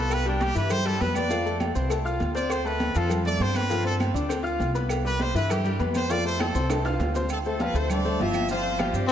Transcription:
Already playing: upright bass C2, grand piano B3 B4 B5, trumpet A4
0.10 trumpet B4, cowbell, high conga, low agogo, claves, maracas
0.26 grand piano G3 G4 G5, trumpet D4, high conga, maracas
0.40 trumpet G4, cowbell, high conga, low agogo, maracas
0.55 upright bass G2, grand piano E3 E4 E5, trumpet B4, cowbell, high conga, maracas
0.70 trumpet C5, cowbell, high conga, low conga, low agogo, claves, maracas
0.85 grand piano G3 G4 G5, trumpet A4, cowbell, high conga, maracas
1.00 upright bass F2, grand piano B3 B4 B5, trumpet B4, cowbell, high conga, low timbale, low agogo, maracas
1.15 trumpet D5, cowbell, high conga, low agogo, claves, maracas
1.30 grand piano F3 F4 F5, cowbell, high conga, low agogo, maracas
1.46 grand piano A3 A4 A5, high conga, maracas
1.60 cowbell, high conga, low agogo, claves, maracas
1.75 upright bass C2, grand piano C4 C5 C6, maracas
1.90 grand piano A3 A4 A5, cowbell, high conga, low agogo, claves, maracas
2.05 grand piano F4 F5 F6, high conga, maracas
2.20 upright bass D2, cowbell, high conga, low agogo, maracas
2.35 grand piano C4 C5 C6, trumpet D5, cowbell, high conga, maracas
2.50 trumpet C5, cowbell, high conga, low agogo, claves, maracas
2.65 grand piano A3 A4 A5, trumpet B4, high conga, maracas
2.80 cowbell, high conga, low agogo, maracas
2.95 upright bass F2, grand piano F3 F4 F5, trumpet A4, cowbell, high conga, maracas
3.09 cowbell, high conga, low conga, low agogo, claves, maracas
3.25 grand piano A3 A4 A5, trumpet D5, cowbell, high conga, low conga, maracas
3.40 upright bass G2, grand piano C4 C5 C6, trumpet C5, cowbell, high conga, low agogo, maracas
3.55 trumpet B4, cowbell, high conga, low agogo, claves, maracas
3.70 grand piano F3 F4 F5, cowbell, high conga, low agogo, maracas
3.84 grand piano C4 C5 C6, trumpet A4, high conga, maracas
4.00 cowbell, high conga, low agogo, claves, maracas
4.14 upright bass D2, grand piano D4 D5 D6, maracas
4.29 grand piano C4 C5 C6, cowbell, high conga, low agogo, claves, maracas
4.43 grand piano F4 F5 F6, high conga, maracas
4.60 upright bass C2, cowbell, high conga, low agogo, maracas
4.74 grand piano B3 B4 B5, cowbell, high conga, maracas
4.89 cowbell, high conga, low agogo, claves, maracas
5.05 grand piano G3 G4 G5, trumpet B4, high conga, maracas
5.19 trumpet C5, cowbell, high conga, low agogo, maracas
5.34 upright bass G2, grand piano E3 E4 E5, trumpet B4, cowbell, maracas
5.50 trumpet G4, cowbell, high conga, low conga, low agogo, claves, maracas
5.64 grand piano G3 G4 G5, cowbell, high conga, maracas
5.79 upright bass F2, grand piano B3 B4 B5, cowbell, high conga, low agogo, maracas
5.95 trumpet C5, cowbell, high conga, low agogo, claves, maracas
6.10 grand piano F3 F4 F5, trumpet D5, cowbell, high conga, low agogo, maracas
6.25 grand piano A3 A4 A5, trumpet C5, high conga, maracas
6.39 trumpet A4, cowbell, high bongo, high conga, low agogo, claves, maracas
6.54 upright bass C2, grand piano C4 C5 C6, high bongo, maracas
6.69 grand piano A3 A4 A5, cowbell, high bongo, high conga, high timbale, low agogo, claves, maracas
6.85 grand piano F4 F5 F6, high conga, high timbale, maracas
6.99 upright bass D2, cowbell, high conga, low timbale, low agogo, maracas
7.14 grand piano C4 C5 C6, cowbell, low bongo, high conga, low timbale, maracas
7.29 horn section A3 A4, high conga, low agogo, claves, maracas
7.45 horn section A3 A4, grand piano A3 A4 C5, high conga, maracas
7.59 grand piano F3 F4 F5, horn section B3 B4, high conga, low agogo, maracas
7.74 upright bass D2, grand piano A3 A4 C5, horn section C4 C5, maracas
7.90 horn section D4 D5, high conga, low conga, low agogo, claves, maracas
8.05 grand piano A3 A4 C5, high conga, low conga, maracas
8.20 upright bass G1, grand piano F3 F4 F5, horn section E4 E5, high conga, low timbale, low agogo, maracas
8.34 high conga, low agogo, claves, maracas
8.49 grand piano F3 F4 F5, horn section C4 C5, high conga, low agogo, maracas
8.64 high conga, maracas
8.79 grand piano F3 F4 F5, horn section G3 G4, high conga, low agogo, claves, maracas
8.93 upright bass G2, grand piano C4 C5 D5, maracas
9.08 baritone saxophone C4

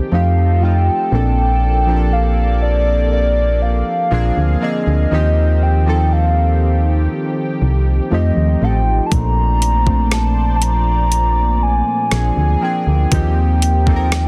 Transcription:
Already playing: analog synth pad G4
0.11 fm bass F2, synth keys F3 A3 C4 D#4 G4, analog synth pad F3 D#4 A4, soft synth lead F5
0.61 synth keys F3 A3 C4 D#4 F4, soft synth lead G5
1.11 fm bass A#1, synth keys F3 A#3 C4 D4 A4, analog synth pad A#3 D5, soft synth lead G5
1.86 synth keys F3 A#3 C4 D4 G4
1.96 synth keys A4
2.13 soft synth lead F5
2.62 soft synth lead D5
3.12 soft synth lead D5
3.62 soft synth lead F5
4.11 fm bass A#1, synth keys F3 A#3 C4 D4 G#4, analog synth pad G#4 F5
4.37 fm bass D2
4.61 synth keys D3 F3 A#3 C4 G#4, soft synth lead D#5
4.87 fm bass D2
5.11 fm bass D#2, analog synth pad D#3 C4 G4, synth keys F3 A#3 C4 D#4 G4
5.63 soft synth lead G5
5.86 synth keys F3 A#3 C4 D#4 A4
6.13 soft synth lead F5
7.62 fm bass C2
8.11 fm bass F2, synth keys F3 A3 C4 D#4 G4, analog synth pad F3 D#4 C5, soft synth lead D#5
8.37 fm bass D#2
8.61 fm bass A1, synth keys F3 A3 C4 D#4 A4, soft synth lead G5
9.06 soft synth lead A5
9.11 fm bass A#1, analog synth pad A#2 D5, synth keys F3 A3 A#3 C4 D4, soft synth lead A#5, kick, closed hi-hat
9.62 closed hi-hat
9.86 synth keys F3 A3 A#3 C4 D4, kick
10.11 soft synth lead A5, cross-stick, closed hi-hat
10.56 soft synth lead A5
10.62 soft synth lead A#5, closed hi-hat
11.12 closed hi-hat
11.63 soft synth lead G#5
12.11 fm bass A#1, synth keys F3 A#3 C4 D4 G#4, analog synth pad G#4, cross-stick, closed hi-hat
12.37 fm bass D2
12.61 synth keys F3 A#3 C4 D4 G#4, soft synth lead G5
12.87 fm bass D2
13.11 fm bass D#2, analog synth pad D#3 C4 G4, synth keys F3 A#3 C4 D#4 G4, soft synth lead G5, kick, closed hi-hat
13.62 closed hi-hat
13.86 synth keys F3 A#3 C4 D#4 A4, kick
13.96 synth keys A#4
14.12 cross-stick, closed hi-hat

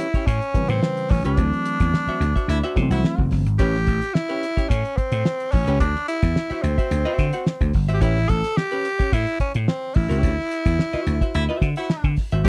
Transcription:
Already playing: tenor saxophone E4
0.14 hollow-body jazz guitar C#4 G4 C#5, kick, closed hi-hat
0.26 slap bass A2, tenor saxophone C#4, kick, closed hi-hat
0.42 closed hi-hat
0.54 reed electric piano E3 G3 C4 B4, muted slap bass stroke, kick, closed hi-hat
0.61 reed electric piano C#3
0.69 slap bass A2, tenor saxophone C4, closed hi-hat
0.83 snare
0.97 closed hi-hat
1.09 slap bass A1, tenor saxophone C#4, kick, snare, open hi-hat
1.24 slap bass C#2, hollow-body jazz guitar C#4 G4 B4, tenor saxophone D4, closed hi-hat
1.37 slap bass D2, reed electric piano E3 F#3 A3 C4, kick, closed hi-hat
1.53 closed hi-hat
1.65 closed hi-hat
1.80 slap bass E2, kick, snare, closed hi-hat
1.94 snare
2.07 hollow-body jazz guitar F#4 C5 E5, muted slap bass stroke, closed hi-hat
2.20 slap bass D2, closed hi-hat
2.36 hollow-body jazz guitar F#4 C5 E5, kick, closed hi-hat
2.48 slap bass D2, baritone saxophone E4, closed hi-hat
2.63 hollow-body jazz guitar F#4 C5 E5, closed hi-hat
2.76 slap bass C3, reed electric piano E3 F#3 A3 B3, kick, snare, closed hi-hat
2.83 reed electric piano C4
2.90 slap bass C2, baritone saxophone E4, hollow-body jazz guitar F#4 C5 F#5, closed hi-hat
3.04 snare
3.18 slap bass F#1, kick
3.31 slap bass G1, kick, snare, open hi-hat
3.46 slap bass G#1, closed hi-hat
3.59 slap bass A1, hollow-body jazz guitar C#4 G4 B4, tenor saxophone G4, kick, closed hi-hat
3.74 snare
3.87 slap bass A1, kick, closed hi-hat
4.02 snare, closed hi-hat
4.14 tenor saxophone E4, snare
4.29 hollow-body jazz guitar C#4 G4 B4, closed hi-hat
4.43 closed hi-hat
4.57 hollow-body jazz guitar C#4 G4 C#5, kick, closed hi-hat
4.69 slap bass A2, tenor saxophone C#4, kick, closed hi-hat
4.85 closed hi-hat
4.97 tenor saxophone C4, muted slap bass stroke, kick, closed hi-hat
5.12 slap bass A2, closed hi-hat
5.25 snare
5.40 closed hi-hat
5.52 slap bass A1, tenor saxophone C#4, kick, snare, open hi-hat
5.67 slap bass C#2, hollow-body jazz guitar C#4 G4 B4, closed hi-hat
5.80 slap bass D2, tenor saxophone D4, kick, closed hi-hat
5.96 snare
6.08 tenor saxophone E4, closed hi-hat
6.23 slap bass E2, kick, snare, closed hi-hat
6.36 snare
6.50 hollow-body jazz guitar F#4 C5 E5, muted slap bass stroke, closed hi-hat
6.63 slap bass D2, tenor saxophone C4, closed hi-hat
6.78 hollow-body jazz guitar F#4 C5 E5, kick, closed hi-hat
6.91 slap bass D2, closed hi-hat
7.05 hollow-body jazz guitar F#4 C5 E5
7.18 slap bass D3, kick, snare, closed hi-hat
7.33 hollow-body jazz guitar F#4 C5 F#5, closed hi-hat
7.47 snare
7.61 slap bass D2, kick, closed hi-hat
7.73 slap bass G1, kick, open hi-hat
7.88 slap bass G#1, hollow-body jazz guitar F#4 C5 E5, closed hi-hat
7.94 tenor saxophone G4
8.01 slap bass A1, hollow-body jazz guitar C#4 G4 B4, tenor saxophone E4, kick, closed hi-hat
8.17 snare
8.29 slap bass A1, tenor saxophone A4, kick, closed hi-hat
8.44 snare, closed hi-hat
8.57 tenor saxophone G4, snare
8.71 hollow-body jazz guitar C#4 G4 B4, closed hi-hat
8.85 closed hi-hat
8.99 hollow-body jazz guitar C#4 G4 C#5, kick, closed hi-hat
9.12 slap bass A2, tenor saxophone E4, kick, closed hi-hat
9.27 closed hi-hat
9.40 tenor saxophone C#4, muted slap bass stroke, kick, closed hi-hat
9.54 slap bass A2, closed hi-hat
9.68 tenor saxophone C4, snare
9.94 slap bass A1, tenor saxophone E4, kick, snare, open hi-hat
10.09 slap bass C#2, hollow-body jazz guitar C#4 G4 B4, closed hi-hat
10.23 slap bass D2, kick, closed hi-hat
10.39 snare
10.51 closed hi-hat
10.66 slap bass E2, kick, snare, closed hi-hat
10.79 snare
10.93 hollow-body jazz guitar F#4 C5 E5, muted slap bass stroke, closed hi-hat
11.07 slap bass D2, closed hi-hat
11.21 hollow-body jazz guitar F#4 C5 E5, kick, closed hi-hat
11.34 slap bass D2, baritone saxophone E4, closed hi-hat
11.49 hollow-body jazz guitar F#4 C5 E5
11.61 slap bass D3, kick, snare, closed hi-hat
11.76 baritone saxophone E4, hollow-body jazz guitar F#4 C5 F#5, closed hi-hat
11.90 snare
12.04 slap bass D3, kick, closed hi-hat
12.16 kick, snare, open hi-hat
12.32 slap bass G#1, hollow-body jazz guitar F#4 C5 E5, closed hi-hat
12.45 slap bass A1, reed electric piano E3 G3, tenor saxophone G4, kick, closed hi-hat

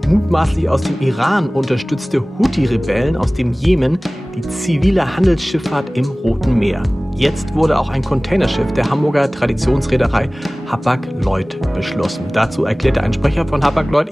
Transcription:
Already playing: analog synth pad C#3 G#4
0.03 upright bass E2, reed electric piano F#3 G#3 C#4 D#4, analog synth pad F#3 D#4, kick, closed hi-hat
0.44 kick, shaker
0.82 snare, closed hi-hat
1.23 shaker
1.63 closed hi-hat
2.04 shaker
2.43 upright bass G#1, analog synth pad C3 A#3 F4, reed electric piano F#3 A#3 C4 F4, snare, closed hi-hat
2.65 tine electric piano A#4
2.83 tine electric piano G#4, shaker
3.05 upright bass C2, tine electric piano F#4
3.23 upright bass C#2, analog synth pad C#3 B3 F#4, kick, closed hi-hat
3.64 upright bass B1, kick, shaker
4.02 snare, closed hi-hat
4.27 muted upright bass stroke
4.43 upright bass C#2, reed electric piano F#3 B3 D#4, shaker
4.82 kick, closed hi-hat
5.09 snare
5.24 upright bass C#2, kick, closed hi-hat, shaker
5.47 tine electric piano F#4
5.64 tine electric piano G#4, snare, closed hi-hat
5.87 tine electric piano B4
6.04 tine electric piano G#4, shaker
6.26 upright bass F1, tine electric piano F#4
6.41 upright bass F#1, analog synth pad E3 A3 G#5, reed electric piano F#3 A3 C#4, kick, closed hi-hat
6.46 reed electric piano E4 G#4
6.84 kick, shaker
7.22 snare, closed hi-hat
7.63 shaker
8.03 closed hi-hat
8.42 upright bass G#1, reed electric piano F#3 A3 C#4, shaker
8.46 reed electric piano E4 G#4
8.54 reed electric piano A4
8.84 snare, closed hi-hat
9.23 shaker
9.46 upright bass D#1
9.62 upright bass E1, analog synth pad C#3 E3 B3, reed electric piano E3 B3 C#4, kick, closed hi-hat
9.66 reed electric piano D#4 G#4
10.04 upright bass F#1, kick, shaker
10.42 snare, closed hi-hat
10.83 shaker
11.07 tine electric piano B4
11.22 kick, closed hi-hat
11.47 tine electric piano G#4
11.61 upright bass E1, reed electric piano E3 B3 C#4, tine electric piano F#4, kick, shaker
11.66 reed electric piano B4 D#5
11.87 tine electric piano E4
12.03 snare, closed hi-hat
12.43 upright bass F1, shaker
12.82 upright bass F#1, reed electric piano F#3 A3 C#4, analog synth pad F#3 A3, kick, closed hi-hat
12.87 reed electric piano E4 G#4
13.24 kick, shaker
13.62 snare, closed hi-hat

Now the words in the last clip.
mutmaßlich aus dem Iran unterstützte Houthi-Rebellen aus dem Jemen die zivile Handelsschifffahrt im Roten Meer. Jetzt wurde auch ein Containerschiff der Hamburger Traditionsreederei Hapag-Lloyd beschlossen. Dazu erklärte ein Sprecher von Hapag-Lloyd,